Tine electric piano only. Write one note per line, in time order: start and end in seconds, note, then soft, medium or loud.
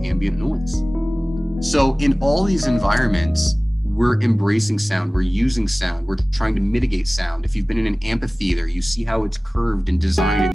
0.00 0.13 C#3 medium
0.00 0.13 F#3 medium
0.00 0.13 B3 medium
0.00 0.11 C#4 medium
0.00 0.11 C#5 loud
0.11 1.15 E3 medium
0.32 1.36 G#3 medium
0.53 1.57 B3 medium
0.73 1.79 D#4 medium
0.95 1.79 E4 loud
1.16 1.79 E3 medium
1.37 1.79 G#3 medium
1.58 1.79 B3 medium
1.79 2.82 D#3 loud
1.99 3.03 F#3 medium
2.21 3.24 A#3 medium
2.42 3.47 D#4 medium
2.63 3.47 D#5 loud
2.84 3.47 D#3 medium
3.05 3.47 F#3 medium
3.26 3.47 A#3 medium
10.18 10.52 D#3 medium
10.39 10.52 F#3 medium